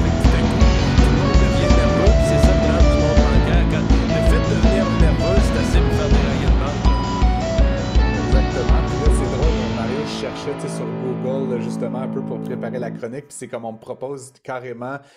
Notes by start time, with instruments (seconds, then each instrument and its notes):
Already playing: fingered electric bass E1
0.06 overdriven electric guitar E3 G#3 B3 E4, closed hi-hat
0.15 closed hi-hat
0.23 fingered electric bass E1, overdriven electric guitar E3 G#3 B3 E4, kick, snare, closed hi-hat
0.42 fingered electric bass E1, overdriven electric guitar B3 E4, snare, closed hi-hat
0.46 overdriven electric guitar G#3
0.54 snare
0.60 fingered electric bass F#1, overdriven electric guitar F#3 G#3 C#4 F#4 C#5, kick, crash
0.71 closed hi-hat
0.78 fingered electric bass F#1, overdriven electric guitar C#4 F#4 B4, closed hi-hat
0.83 overdriven electric guitar G#3
0.97 fingered electric bass F#1, overdriven electric guitar F#3 G#3 C#4 F#4, kick, snare, closed hi-hat
1.08 closed hi-hat
1.15 overdriven electric guitar F#3 G#3 C#4 F#4, closed hi-hat
1.25 overdriven electric guitar C#5, closed hi-hat
1.33 fingered electric bass C#2, overdriven electric guitar F#3 G#3 C#4 F#4, kick, closed hi-hat
1.52 fingered electric bass F#1, overdriven electric guitar F#3 G#3 C#4 F#4, closed hi-hat
1.61 overdriven electric guitar D5, closed hi-hat
1.69 fingered electric bass F#1, overdriven electric guitar F#3 G#3 C#4 F#4, kick, snare, closed hi-hat
1.79 closed hi-hat
1.87 fingered electric bass E2, overdriven electric guitar G#3 C#4 F#4, closed hi-hat
1.99 snare
2.06 fingered electric bass D2, overdriven electric guitar D3 A3 D4 F#4 E5, kick, closed hi-hat
2.16 closed hi-hat
2.24 fingered electric bass D2, overdriven electric guitar A3 D4 F#4, closed hi-hat
2.43 fingered electric bass D2, overdriven electric guitar D3 A3 D4, kick, snare, closed hi-hat
2.47 overdriven electric guitar F#4
2.62 fingered electric bass D2, overdriven electric guitar D3 A3 D4 F#4, closed hi-hat
2.72 closed hi-hat
2.80 fingered electric bass D2, overdriven electric guitar D3 A3 D4 F#4 D5, kick, closed hi-hat
2.98 overdriven electric guitar D3 A3 D4 F#4, closed hi-hat
3.08 closed hi-hat
3.17 fingered electric bass D2, overdriven electric guitar D3 A3 D4 F#4 A4, kick, snare, closed hi-hat
3.35 fingered electric bass G#1, overdriven electric guitar A3 D4 F#4, kick
3.53 fingered electric bass A1, overdriven electric guitar A2 E3 A3 C#4 E4, kick
3.71 fingered electric bass A1, overdriven electric guitar A3 C#4 E4, closed hi-hat
3.89 fingered electric bass A1, overdriven electric guitar E3 A3 C#4 E4, kick, snare
4.07 fingered electric bass A1, overdriven electric guitar C#4 E4 E5, closed hi-hat
4.11 overdriven electric guitar A3
4.26 fingered electric bass E2, overdriven electric guitar A2 E3 A3 C#4, kick
4.30 overdriven electric guitar E4 C#5
4.44 fingered electric bass A1, overdriven electric guitar A3 C#4 E4, closed hi-hat
4.49 overdriven electric guitar B4
4.63 fingered electric bass A1, overdriven electric guitar E3 A3 C#4 E4 E5, kick, snare
4.81 fingered electric bass A1, overdriven electric guitar C#5, closed hi-hat
5.00 fingered electric bass E1, overdriven electric guitar E3 G#3 B3 E4 B4, kick
5.19 fingered electric bass E1, overdriven electric guitar G#3 B3 E4 E5, closed hi-hat
5.37 fingered electric bass E1, overdriven electric guitar E3 G#3 B3 E4 C#5, kick, snare
5.55 fingered electric bass E1, overdriven electric guitar G#3 B3 E4 B4, closed hi-hat
5.74 fingered electric bass E1, overdriven electric guitar E3 G#3 B3 E4 G#4, kick
5.92 fingered electric bass E1, overdriven electric guitar G#3 B3 E4, closed hi-hat
6.10 fingered electric bass E1, overdriven electric guitar E3 G#3 B3 E4, kick, snare
6.30 fingered electric bass F1, closed hi-hat
6.48 overdriven electric guitar F#3 G#3 C#4 F#4, kick
6.65 overdriven electric guitar G#3 C#4 F#4, closed hi-hat
6.83 overdriven electric guitar F#3 G#3 C#4 F#4 B5, kick
7.02 overdriven electric guitar G#3 C#4 F#4, closed hi-hat
7.21 overdriven electric guitar F#3 G#3 C#4 F#5, kick
7.25 overdriven electric guitar F#4
7.39 overdriven electric guitar G#3 C#4 F#4 E5, closed hi-hat
7.57 overdriven electric guitar F#3 G#3 C#4 F#4 C#5, kick
7.77 overdriven electric guitar B4, closed hi-hat
7.95 overdriven electric guitar D3 A3 D4 F#4, kick
7.99 overdriven electric guitar A4
8.14 overdriven electric guitar A3 D4 F#4, closed hi-hat
8.31 overdriven electric guitar D3 A3 D4 F#4, kick
8.51 overdriven electric guitar A3 D4 F#4, closed hi-hat
8.69 overdriven electric guitar D3 A3 D4, kick
8.73 overdriven electric guitar F#4
8.87 overdriven electric guitar D4 F#4, closed hi-hat
8.92 overdriven electric guitar A3
9.05 overdriven electric guitar D3 A3 D4 F#4, kick
9.24 closed hi-hat
9.42 overdriven electric guitar A2 E3 A3 C#4 E4, kick, ride
9.46 overdriven electric guitar A4